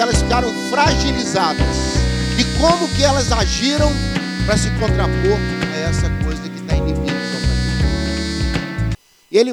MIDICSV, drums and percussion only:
0, 0, Header, 1, 2, 480
1, 0, Start_track
1, 0, Key_signature, 5, "major"
1, 0, Tempo, 731707
1, 1284, Time_signature, 4, 2, 24, 8
1, 5871, End_track
2, 0, Start_track
2, 0, Title_t, "Drums"
2, 83, Note_on_c, 9, 36, 109
2, 94, Note_on_c, 9, 38, 115
2, 149, Note_off_c, 9, 36, 0
2, 160, Note_off_c, 9, 38, 0
2, 563, Note_on_c, 9, 36, 111
2, 574, Note_on_c, 9, 38, 107
2, 629, Note_off_c, 9, 36, 0
2, 640, Note_off_c, 9, 38, 0
2, 1040, Note_on_c, 9, 49, 79
2, 1042, Note_on_c, 9, 36, 103
2, 1052, Note_on_c, 9, 38, 113
2, 1105, Note_off_c, 9, 49, 0
2, 1108, Note_off_c, 9, 36, 0
2, 1118, Note_off_c, 9, 38, 0
2, 1281, Note_on_c, 9, 36, 117
2, 1281, Note_on_c, 9, 49, 99
2, 1281, Note_on_c, 9, 51, 75
2, 1285, Note_on_c, 9, 82, 66
2, 1346, Note_off_c, 9, 36, 0
2, 1346, Note_off_c, 9, 49, 0
2, 1347, Note_off_c, 9, 51, 0
2, 1351, Note_off_c, 9, 82, 0
2, 1438, Note_on_c, 9, 82, 47
2, 1450, Note_on_c, 9, 38, 42
2, 1504, Note_off_c, 9, 82, 0
2, 1516, Note_off_c, 9, 38, 0
2, 1521, Note_on_c, 9, 51, 59
2, 1587, Note_off_c, 9, 51, 0
2, 1672, Note_on_c, 9, 82, 53
2, 1675, Note_on_c, 9, 36, 85
2, 1682, Note_on_c, 9, 38, 32
2, 1738, Note_off_c, 9, 82, 0
2, 1740, Note_off_c, 9, 36, 0
2, 1747, Note_off_c, 9, 38, 0
2, 1755, Note_on_c, 9, 26, 74
2, 1755, Note_on_c, 9, 82, 76
2, 1762, Note_on_c, 9, 51, 68
2, 1769, Note_on_c, 9, 38, 111
2, 1820, Note_off_c, 9, 26, 0
2, 1820, Note_off_c, 9, 82, 0
2, 1828, Note_off_c, 9, 51, 0
2, 1835, Note_off_c, 9, 38, 0
2, 1914, Note_on_c, 9, 82, 47
2, 1979, Note_off_c, 9, 82, 0
2, 2005, Note_on_c, 9, 82, 52
2, 2007, Note_on_c, 9, 51, 56
2, 2070, Note_off_c, 9, 82, 0
2, 2072, Note_off_c, 9, 51, 0
2, 2153, Note_on_c, 9, 36, 94
2, 2156, Note_on_c, 9, 82, 50
2, 2218, Note_off_c, 9, 36, 0
2, 2221, Note_on_c, 9, 51, 77
2, 2222, Note_off_c, 9, 82, 0
2, 2240, Note_on_c, 9, 36, 98
2, 2243, Note_on_c, 9, 82, 75
2, 2287, Note_off_c, 9, 51, 0
2, 2305, Note_off_c, 9, 36, 0
2, 2309, Note_off_c, 9, 82, 0
2, 2394, Note_on_c, 9, 82, 56
2, 2460, Note_off_c, 9, 82, 0
2, 2474, Note_on_c, 9, 51, 58
2, 2478, Note_on_c, 9, 82, 40
2, 2482, Note_on_c, 9, 36, 91
2, 2539, Note_off_c, 9, 51, 0
2, 2543, Note_off_c, 9, 82, 0
2, 2547, Note_off_c, 9, 36, 0
2, 2637, Note_on_c, 9, 82, 57
2, 2703, Note_off_c, 9, 82, 0
2, 2724, Note_on_c, 9, 51, 82
2, 2726, Note_on_c, 9, 26, 73
2, 2726, Note_on_c, 9, 82, 70
2, 2730, Note_on_c, 9, 38, 116
2, 2789, Note_off_c, 9, 51, 0
2, 2792, Note_off_c, 9, 26, 0
2, 2792, Note_off_c, 9, 82, 0
2, 2795, Note_off_c, 9, 38, 0
2, 2883, Note_on_c, 9, 82, 49
2, 2884, Note_on_c, 9, 38, 37
2, 2948, Note_off_c, 9, 82, 0
2, 2950, Note_off_c, 9, 38, 0
2, 2965, Note_on_c, 9, 51, 55
2, 3031, Note_off_c, 9, 51, 0
2, 3126, Note_on_c, 9, 38, 41
2, 3126, Note_on_c, 9, 82, 50
2, 3191, Note_off_c, 9, 82, 0
2, 3192, Note_off_c, 9, 38, 0
2, 3202, Note_on_c, 9, 36, 120
2, 3202, Note_on_c, 9, 51, 77
2, 3208, Note_on_c, 9, 82, 69
2, 3267, Note_off_c, 9, 36, 0
2, 3267, Note_off_c, 9, 51, 0
2, 3273, Note_off_c, 9, 82, 0
2, 3361, Note_on_c, 9, 82, 49
2, 3372, Note_on_c, 9, 38, 41
2, 3427, Note_off_c, 9, 82, 0
2, 3438, Note_off_c, 9, 38, 0
2, 3443, Note_on_c, 9, 51, 61
2, 3508, Note_off_c, 9, 51, 0
2, 3598, Note_on_c, 9, 82, 55
2, 3603, Note_on_c, 9, 38, 33
2, 3664, Note_off_c, 9, 82, 0
2, 3669, Note_off_c, 9, 38, 0
2, 3683, Note_on_c, 9, 26, 72
2, 3683, Note_on_c, 9, 82, 74
2, 3684, Note_on_c, 9, 51, 70
2, 3691, Note_on_c, 9, 38, 110
2, 3748, Note_off_c, 9, 26, 0
2, 3748, Note_off_c, 9, 82, 0
2, 3750, Note_off_c, 9, 51, 0
2, 3757, Note_off_c, 9, 38, 0
2, 3841, Note_on_c, 9, 82, 49
2, 3906, Note_off_c, 9, 82, 0
2, 3927, Note_on_c, 9, 36, 97
2, 3927, Note_on_c, 9, 51, 57
2, 3932, Note_on_c, 9, 82, 49
2, 3992, Note_off_c, 9, 36, 0
2, 3993, Note_off_c, 9, 51, 0
2, 3998, Note_off_c, 9, 82, 0
2, 4074, Note_on_c, 9, 36, 88
2, 4083, Note_on_c, 9, 82, 51
2, 4140, Note_off_c, 9, 36, 0
2, 4142, Note_on_c, 9, 51, 75
2, 4148, Note_off_c, 9, 82, 0
2, 4171, Note_on_c, 9, 82, 72
2, 4208, Note_off_c, 9, 51, 0
2, 4237, Note_off_c, 9, 82, 0
2, 4317, Note_on_c, 9, 82, 50
2, 4383, Note_off_c, 9, 82, 0
2, 4395, Note_on_c, 9, 51, 58
2, 4402, Note_on_c, 9, 36, 90
2, 4404, Note_on_c, 9, 82, 45
2, 4461, Note_off_c, 9, 51, 0
2, 4468, Note_off_c, 9, 36, 0
2, 4469, Note_off_c, 9, 82, 0
2, 4561, Note_on_c, 9, 82, 62
2, 4627, Note_off_c, 9, 82, 0
2, 4644, Note_on_c, 9, 26, 72
2, 4644, Note_on_c, 9, 82, 71
2, 4645, Note_on_c, 9, 51, 77
2, 4651, Note_on_c, 9, 38, 117
2, 4709, Note_off_c, 9, 26, 0
2, 4709, Note_off_c, 9, 82, 0
2, 4710, Note_off_c, 9, 51, 0
2, 4717, Note_off_c, 9, 38, 0
2, 4802, Note_on_c, 9, 82, 51
2, 4804, Note_on_c, 9, 38, 35
2, 4868, Note_off_c, 9, 82, 0
2, 4870, Note_off_c, 9, 38, 0
2, 4880, Note_on_c, 9, 36, 105
2, 4882, Note_on_c, 9, 51, 54
2, 4946, Note_off_c, 9, 36, 0
2, 4948, Note_off_c, 9, 51, 0
2, 5043, Note_on_c, 9, 38, 41
2, 5043, Note_on_c, 9, 82, 53
2, 5108, Note_off_c, 9, 82, 0
2, 5109, Note_off_c, 9, 38, 0
2, 5116, Note_on_c, 9, 51, 73
2, 5119, Note_on_c, 9, 36, 118
2, 5125, Note_on_c, 9, 82, 66
2, 5182, Note_off_c, 9, 51, 0
2, 5185, Note_off_c, 9, 36, 0
2, 5190, Note_off_c, 9, 82, 0
2, 5280, Note_on_c, 9, 82, 44
2, 5287, Note_on_c, 9, 38, 42
2, 5346, Note_off_c, 9, 82, 0
2, 5352, Note_off_c, 9, 38, 0
2, 5359, Note_on_c, 9, 51, 62
2, 5424, Note_off_c, 9, 51, 0
2, 5514, Note_on_c, 9, 36, 90
2, 5515, Note_on_c, 9, 82, 56
2, 5522, Note_on_c, 9, 38, 34
2, 5580, Note_off_c, 9, 36, 0
2, 5580, Note_off_c, 9, 82, 0
2, 5587, Note_off_c, 9, 38, 0
2, 5602, Note_on_c, 9, 26, 78
2, 5602, Note_on_c, 9, 82, 75
2, 5604, Note_on_c, 9, 51, 70
2, 5611, Note_on_c, 9, 38, 108
2, 5668, Note_off_c, 9, 26, 0
2, 5668, Note_off_c, 9, 82, 0
2, 5670, Note_off_c, 9, 51, 0
2, 5677, Note_off_c, 9, 38, 0
2, 5761, Note_on_c, 9, 82, 48
2, 5827, Note_off_c, 9, 82, 0
2, 5849, Note_on_c, 9, 51, 55
2, 5850, Note_on_c, 9, 82, 50
2, 5871, Note_off_c, 9, 51, 0
2, 5871, Note_off_c, 9, 82, 0
2, 5871, End_track
0, 0, End_of_file